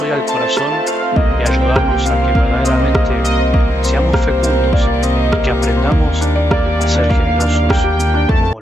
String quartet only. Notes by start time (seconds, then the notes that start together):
Already playing: D#3 F3 C4 A4
1.16 G3
1.65 A#4
8.29 F3
8.48 C4